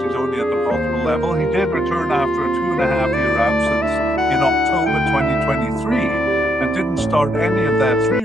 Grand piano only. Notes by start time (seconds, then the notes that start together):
Already playing: F2 C4 D4 D#4 F4
0.05 G#4
0.21 F4
0.39 D4
0.55 F4
0.71 D#2
0.88 F4
1.05 D#4
1.23 F4
1.39 G3
1.55 F4
1.73 C4
1.91 F4
2.10 G4
2.26 F4
2.44 C4
2.61 F4
2.79 D2
2.96 E4
3.13 D4
3.31 E4
3.48 A3
3.66 E4
3.83 D4
4.00 E4
4.16 F#4
4.34 E4
4.52 D4
4.69 E4
4.87 D2
5.06 E4
5.23 D4
5.39 E4
5.57 A3
5.75 E4
5.92 C4
6.09 E4
6.26 G4
6.43 E4
6.61 C4
6.79 E4
6.98 A1
7.16 E4
7.33 D4
7.52 E4
7.72 A3
7.91 E4
8.11 C4